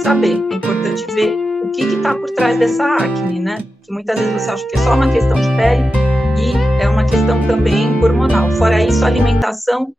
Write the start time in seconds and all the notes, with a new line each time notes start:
0.04 D3 F3 A3 D4 F4
0.33 D3 F3
0.51 A4
0.63 D3 F3 A3 D4 F4 A#4
0.92 D3 F3
1.08 A4
1.22 D3 F3 F4
1.80 D3 F3 A3 D4 F4 G4
2.09 C3 G3
2.39 C3 G3 C4 E4 G4
2.68 C3 G3
2.99 C3 G3 C4 E4 G4
3.27 C3
3.56 C3 G3
4.16 C3 G3 C4 E4 G4 A#4
4.45 C3 G3
4.74 C2 C3 G3 C4 E4 G4 C5
4.78 E5
5.06 C4 E4 G4
5.21 C2
5.34 C3 G3 C4 E4 G4 D5
5.64 C2 C4 E4 G4
5.94 C2 C3 G3 C4 E4 G4 C5
6.24 D2
6.52 C2 G3 C4 E4 G4 C5
6.83 C2
7.09 D2 D3 F3 A3 D4 A4
7.13 F4 A4 F5
7.41 A3 D4 F4
7.59 D2
7.70 D3 F3 A3 D4 F4 A4
8.01 D2
8.19 G4
8.29 D2 D3 F3 A3 D4 F4 D5
8.59 E2
8.88 D2 F3 A3 D4 F4 A#4
9.16 G1 A#3 D4 A4
9.20 G3 G5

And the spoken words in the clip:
saber, é importante ver o que está por trás dessa acne, né, que muitas vezes você acha que é só uma questão de pele, e é uma questão também hormonal. Fora isso, a alimentação